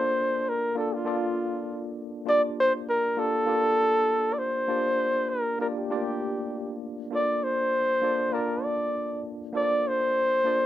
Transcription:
Already playing: A#3 D4 F4 A4 C5 D5
0.49 A#4
0.75 A#3 D4 F4 A4 D5
0.94 F4
1.05 A#3 D4 F4 A4 D5
2.25 A#3 D4 F4 G4 D5
2.60 C5
2.89 A#4
3.17 A#3 D4 F4 G4 A4 D5
3.46 A#3 D4 F4 G4 D5
4.34 D5
4.39 C5
4.68 A#3 D4 F4 G4 D5
5.29 A#4
5.59 A#3 D4 F4 G4 A#4 D5
5.78 G4
5.89 A3 D4 F4 G4 D5
5.96 A#3
7.11 A#3 D4 F4 A4 C#5
7.15 D5
7.20 D5
7.44 C5
8.02 A#3 D4 F4 A4 D5
8.32 A#3 D4 F4 A#4 D5 A5
8.64 D5
9.53 A#3 D4 F4 A4 C5 D5
9.63 D5
9.88 C5
10.44 A#3 D4 F4 A4 D5

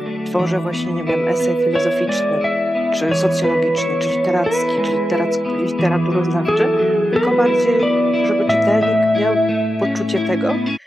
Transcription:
Already playing: D3 F#3 D4
0.06 A3
0.39 E3
0.73 B3
1.07 E4 B4
1.40 B3
1.73 E4 C#5
2.07 G#3 D5
2.41 E4 E5
2.75 B3
3.08 E3 C#5
3.42 B3 B4
3.76 E4 C#5
4.10 B3
4.44 E4 B4
4.77 G#3
5.11 E4
5.45 B3
5.79 E3
6.12 F#3
6.45 E4 A4
6.79 F#3
6.96 G#4
7.13 B3 B4
7.46 E4
7.80 B3 D5
8.14 E4
8.47 A2 E5
8.81 A3 E5
9.15 E4
9.49 A3
9.82 C#4
10.16 E4
10.49 B3
10.66 C#4

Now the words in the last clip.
tworzę właśnie, nie wiem, esej filozoficzny, czy socjologiczny, czy literacki, czy literaturoznawczy, tylko bardziej, żeby czytelnik miał poczucie tego,